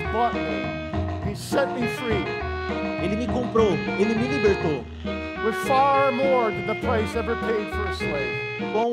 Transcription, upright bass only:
0.05 D#2
0.63 D#2
0.93 F2
1.23 A#1
1.81 A#1
2.11 A#1
2.40 D#2
2.99 D#2
3.28 A#1
3.58 A#1
4.17 A#1
4.46 F2
4.76 D#2
5.36 D#2
5.65 A#1
5.95 A#1
6.54 A#1
6.84 F2
7.13 D#2
7.72 D#2
8.01 A#1
8.30 A#1

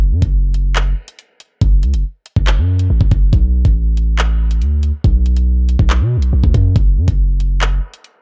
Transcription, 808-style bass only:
Already playing: F#1
0.11 F#2
0.22 F#1
1.62 F#1
1.83 C#2
1.94 F#1
2.36 F#1
2.58 F#2
2.90 A1
3.01 F#1
3.11 F#1
3.33 B1
3.65 A1
4.61 D2
5.04 B1
5.79 B1
6.01 B2
6.17 B1
6.33 B1
6.44 D2
6.54 F#2
6.76 F#1
6.97 F#2
7.08 F#1

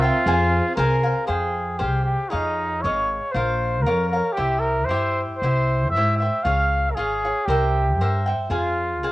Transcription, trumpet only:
0.00 F4
0.75 A#4
1.26 G#4
1.78 G4
2.04 G4
2.29 D#4
2.81 C#5
3.31 C5
3.82 A#4
4.09 A#4
4.33 G4
4.60 A#4
4.85 C5
5.37 C5
5.90 E5
6.16 E5
6.43 F5
6.90 A#4
6.95 G#4
7.46 G4
8.50 F4

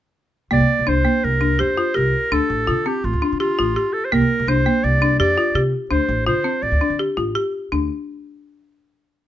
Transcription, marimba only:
0.51 A#3
0.87 D4
1.05 A#3
1.41 D4
1.59 G4
1.78 F4
1.94 G4
2.32 D4
2.67 F4
2.86 C4
3.22 D4
3.40 G4
3.59 F4
3.76 G4
4.12 A#3
4.48 D4
4.66 A#3
5.02 D4
5.20 G4
5.38 F4
5.55 G4
5.91 D4
6.27 F4
6.44 C4
6.81 D4
6.99 G4
7.17 F4
7.35 G4
7.72 D4

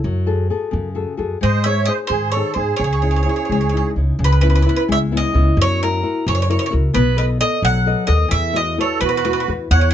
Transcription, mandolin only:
1.43 D#5
1.64 E5
1.85 D#5
2.07 C5
2.32 C#5
2.54 C5
2.76 C#5
2.84 C#5
2.93 C#5
3.02 C#5
3.11 C#5
3.16 C#5
3.23 C#5
3.29 C#5
3.36 C#5
3.45 C#5
3.52 C#5
3.61 C#5
3.69 C#5
3.77 C#5
4.24 B4
4.32 B4
4.41 B4
4.50 B4
4.55 B4
4.62 B4
4.69 B4
4.76 B4
4.92 E5
5.17 D#5
5.62 C#5
5.83 A#4
6.28 C#5
6.35 C#5
6.42 C#5
6.50 C#5
6.59 C#5
6.66 C#5
6.94 B4
7.18 B4
7.41 D#5
7.65 F#5
8.07 D#5
8.31 E5
8.56 D#5
8.81 C#5
9.01 B4
9.09 B4
9.17 B4
9.25 B4
9.33 B4
9.40 B4
9.71 F#5
9.81 F#5
9.91 F#5

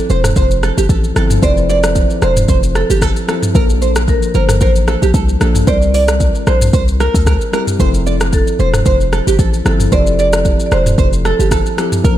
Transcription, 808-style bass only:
0.10 E1
0.36 F1
0.78 G1
0.89 A1
1.16 G1
1.43 F1
2.22 E1
2.49 F1
2.90 G1
3.55 A#1
4.35 G1
4.61 A1
5.02 A#1
5.14 C2
5.41 A#1
5.67 C2
6.47 A#1
6.73 C2
7.14 D2
7.80 F1
8.59 E1
8.86 F1
9.27 G1
9.39 A1
9.66 G1
9.92 F1
10.72 E1
10.98 F1
11.39 G1
12.04 A#1

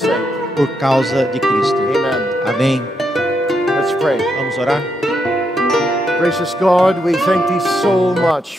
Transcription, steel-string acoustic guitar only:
0.06 G2
0.58 D3
0.92 D4
1.09 G2 F4
1.44 D4
1.62 D3 F4
2.13 G2
2.66 D3
3.01 D4
3.18 G2 F4
3.52 D4
3.69 D3 F4
4.20 G2
4.74 D3
5.08 D4
5.25 G2 F4
5.59 B3
5.70 D4
5.79 D3 F4
6.31 G2
6.82 D3
7.19 D4
7.35 G2 F4
7.71 D4
7.86 B2
8.19 C3

